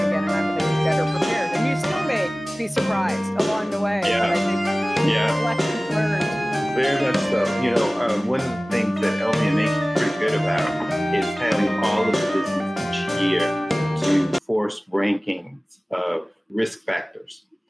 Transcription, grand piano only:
Already playing: D4
0.28 D4
0.58 A#3
0.90 D4
1.22 F4
1.52 D#4
1.83 F4
2.15 D#4
2.76 C4
3.07 A#3
3.39 D4
4.03 F4
4.34 D4
4.65 D4
4.96 A#3
5.28 D4
5.58 F4
5.89 D#4
6.20 F4
6.51 D#4
7.14 C4
7.45 A#3
7.76 D4
8.39 F4
8.71 D4
9.02 D4
9.33 A#3
9.64 D4
9.95 F4
10.26 D#4
10.57 F4
10.88 D#4
11.51 C4
11.82 A#3
12.14 D4
12.76 F4
13.07 D4
13.39 D4
13.71 A#3
14.02 D4
14.34 F4

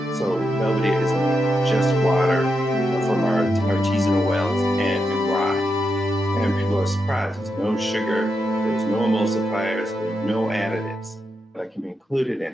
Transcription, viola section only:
Already playing: A3
0.36 E4
1.14 D4
1.94 C4
2.75 A3
3.59 G3
4.51 B3
4.96 C4
5.40 D4
6.35 B3
7.36 A3 E4

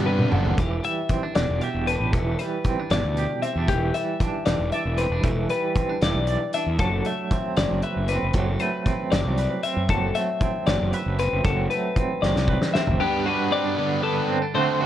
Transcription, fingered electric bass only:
Already playing: G2
0.32 F#1
0.58 E1
1.36 E1
1.49 E1
1.74 E1
2.00 A1
2.13 E1
2.90 G1
3.04 D2
3.55 E2
3.69 E1
4.47 E1
4.59 E1
4.85 E1
5.10 E1
5.24 E1
6.02 E1
6.15 B1
6.66 E2
6.79 F#1
7.57 F#1
7.71 F#1
7.96 F#1
8.22 F#1
8.34 F#1
9.12 F#1
9.24 C2
9.77 F#2
9.89 F#1
10.67 F#1
10.81 F#1
11.06 F#1
11.32 F#1
11.45 F#1
12.23 F#1
12.35 C2
12.88 F#1

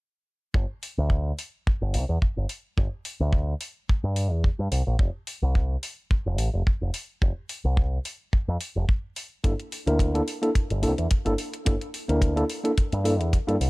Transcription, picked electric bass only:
0.54 G1
0.98 D2
1.67 muted picked electric bass stroke
1.81 G1
1.94 C2
2.09 E2
2.37 G1
2.78 G1
3.20 D2
4.04 G2
4.31 E2
4.59 G2
4.72 C2
4.87 A#1
4.99 F1
5.42 C2
6.11 muted picked electric bass stroke
6.26 F1
6.39 A1
6.54 F1
6.81 F1
7.22 F1
7.65 C2
8.48 F2
8.76 F1
9.44 G1
9.87 D2
10.55 muted picked electric bass stroke
10.71 G1
10.83 C2
10.98 E2
11.26 G1
11.67 G1
12.09 D2
12.93 G2
13.20 E2
13.48 G2
13.60 C2

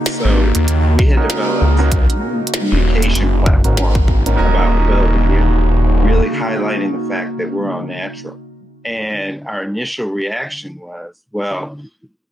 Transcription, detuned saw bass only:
0.24 G#1
0.55 D#2
1.61 C#2
2.72 D#1
3.15 F#1
3.64 G#1
4.26 G#1
4.39 D#1

